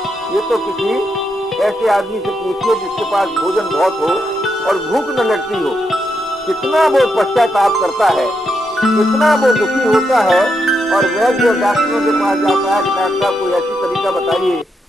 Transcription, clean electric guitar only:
X:1
M:4/4
L:1/8
Q:1/4=82
K:Em
V:1 name="Clean electric guitar"
E2 G G B2 G F | E2 G G A2 G F | E2 G G A2 F E | A,2 C C E2 C B, |
D2 G G B2 G F |]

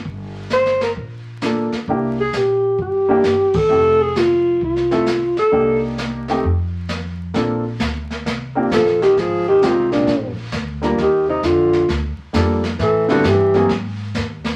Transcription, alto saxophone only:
X:1
M:4/4
L:1/8
Q:"Swing" 1/4=132
K:Cmix
V:1 name="Alto saxophone"
z2 c B z4 | z _A G2 G3 =A- | A _A F2 F3 =A- | A z6 z |
[K:Bb] z6 A G | _A G F D2 z3 | G E F2 z4 | A _G =G2 z4 |]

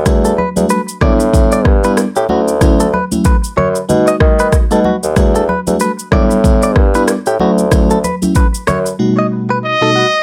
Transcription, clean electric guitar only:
X:1
M:4/4
L:1/16
Q:"Swing 16ths" 1/4=94
K:D
V:1 name="Clean electric guitar"
z A B z B z d z2 d z B z G F z | z A B z B z c z2 ^d z B z A F z | z A B z B z d z2 d z B z G F z | z A B z B z c z2 ^d z B z A F z |]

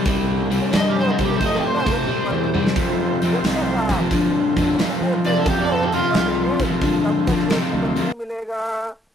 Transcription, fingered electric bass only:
X:1
M:4/4
L:1/16
Q:"Swing" 1/4=89
K:Flyd
V:1 name="Fingered electric bass" clef=bass
C,,4 G,,2 z C,2 z C,2 z E,,2 z | F,,4 C,,3 F,2 z F,,2 z F,3 | F,,4 C,,2 z F,2 z F,2 z D,,2 z |]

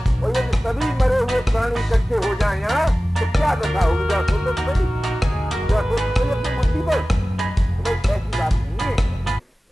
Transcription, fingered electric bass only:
X:1
M:4/4
L:1/8
Q:"Swing" 1/4=128
K:Ebm
V:1 name="Fingered electric bass" clef=bass
=B,,,2 A,,, _B,,, ^F,,,2 A,,, A,,, | B,,,2 =D,, E,, F,,2 D,, D,, | E,,2 =D,, E,, B,,,2 D,, G,,, | A,,,2 B,,, C,, E,,2 G,,2 |
F,,,2 A,,, B,,, A,,, G,,, F,,, A,,, |]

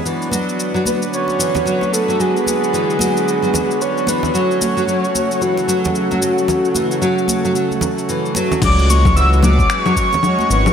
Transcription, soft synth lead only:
X:1
M:4/4
L:1/8
Q:"Swing 16ths" 1/4=112
K:F#m
V:1 name="Soft synth lead"
z3 B c3 A | G6 c B | c4 F4- | F6 z2 |
d' c' e' d' c'3 c' |]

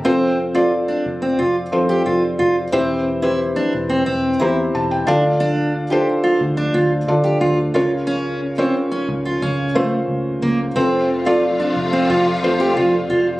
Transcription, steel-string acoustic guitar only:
X:1
M:4/4
L:1/16
Q:1/4=90
K:F
V:1 name="Steel-string acoustic guitar"
C2 z F z D z C F z2 G F z F z | C2 z E z D z C C2 E z3 D z | D2 z G z F z D F z2 G F z F z | _D2 z C z D z F D2 A, z3 B, z |
C2 z F z D z C F z2 G F z F z |]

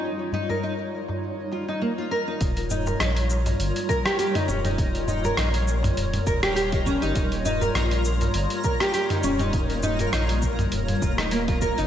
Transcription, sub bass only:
X:1
M:4/4
L:1/16
Q:"Swing 16ths" 1/4=101
K:Ebmix
V:1 name="Sub bass" clef=bass
z16 | E,,,4 B,,,4 G,,, z4 z E,,,2- | E,,,4 B,,,4 E,,, z E,,,4- E,,, G,,, | E,,,4 B,,,4 G,,, z4 z E,,,2- |
E,,,4 B,,,4 E,,, z E,,,4- E,,, G,,, |]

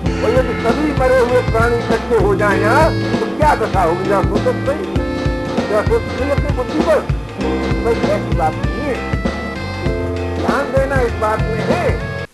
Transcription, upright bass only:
X:1
M:4/4
L:1/16
Q:"Swing 16ths" 1/4=98
K:F
V:1 name="Upright bass" clef=bass
F,,,4 C,,4 A,,,2 B,,,2 C,,2 B,,,2 | A,,,4 E,,4 ^C,,3 z A,,,2 _E,,2 | D,,4 F,,4 E,,3 z D,,3 z | C,,4 B,,,4 C,,3 z D,,2 _G,,,2 |
F,,4 D,,4 E,,3 z F,,4 |]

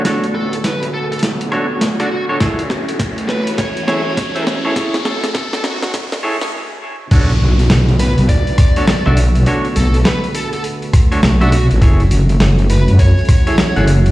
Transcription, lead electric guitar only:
X:1
M:4/4
L:1/16
Q:"Swing 16ths" 1/4=102
K:Bdor
V:1 name="Lead electric guitar"
z2 A z B z A A z4 z F F z | z6 B z c6 z2 | z2 A z A2 F F z8 | z6 B z d6 z2 |
z2 A z B z A A z4 z F F z | z6 B z c6 z2 |]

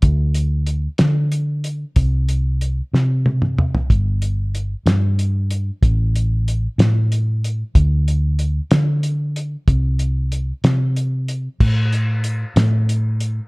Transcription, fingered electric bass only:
X:1
M:6/8
L:1/8
Q:3/8=62
K:Cmix
V:1 name="Fingered electric bass" clef=bass
D,,3 D,3 | C,,3 C,3 | G,,,3 G,,3 | A,,,3 A,,3 |
D,,3 D,3 | C,,3 C,3 | A,,3 A,,3 |]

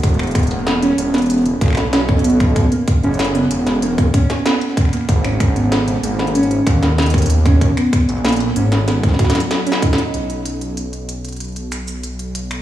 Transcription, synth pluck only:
X:1
M:4/4
L:1/16
Q:1/4=95
K:G#m
V:1 name="Synth pluck"
B, z B,, A, z C z B, z B,, A, z C z B, z | B,, A, z C z B, z B,, A, z C z B, z B,, A, | z C z B, z B,, A, z C z B, z B,, A, z C | z B, z B,, A, z C z B, z F F, z C D D |
z16 |]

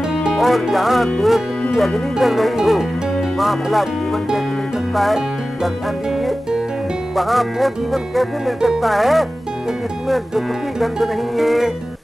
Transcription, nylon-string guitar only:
X:1
M:7/4
L:1/8
Q:1/4=141
K:Elyd
V:1 name="Nylon-string guitar"
D G B, G B,2 G2 B,2 G B, G B, | C F B, G B,2 G2 B,2 G B, B C | C2 A C F2 A, F A, F2 C A A, | B,2 G B, G2 B, G B, G2 D B B, |]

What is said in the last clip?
और जहाँ द्वेष की अग्नि जल रही हो वहाँ भला जीवन कैसे मिल सकता है? ध्यान दीजिए। वहाँ वो जीवन कैसे मिल सकता है कि जिसमें दुख की गंध नहीं है?